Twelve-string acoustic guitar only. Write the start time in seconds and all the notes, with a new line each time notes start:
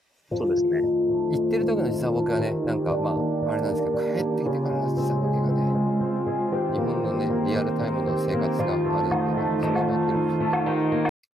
0.31 F2 F4
0.57 A3
0.83 D#4
1.09 A3
1.35 D#4
1.61 A3
1.86 D#4
2.12 A3
2.38 D#3 G4
2.64 A#3
2.90 D4
3.16 A#3
3.42 D4
3.68 A#3
3.94 D4
4.19 A#3
4.45 C#3 F4
4.71 G#3
4.97 C4
5.23 G#3
5.48 C4
5.75 G#3
6.00 C4
6.27 G#3
6.52 C3 G4
6.78 A#3
7.04 C4
7.30 A#3
7.55 C4
7.82 A#3
8.07 C4
8.33 A#3
8.59 F2 F4
8.85 A3
9.11 D#4
9.37 A3
9.63 D#4
9.89 A3
10.15 D#4
10.40 A3
10.66 D#3 G4
10.92 A#3